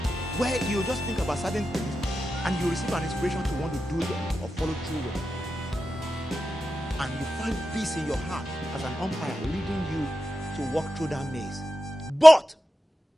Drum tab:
CC |--------------x-|----------------|x---------------|----------------|
HH |x-x-x-x-x-x-x---|--x-x-x-x-x-x-x-|--x-x-x-x-x-x-x-|x-x-x-x---------|
SD |----o----o--o---|----o-------o---|----o-------o---|----o---oo-oo-oo|
FT |----------------|----------------|----------------|----------------|
BD |o-------o-----o-|--------o-----o-|o---o---o-------|o---o---o-------|

CC |----------------|
HH |----------------|
SD |----------------|
FT |o---------------|
BD |o---------------|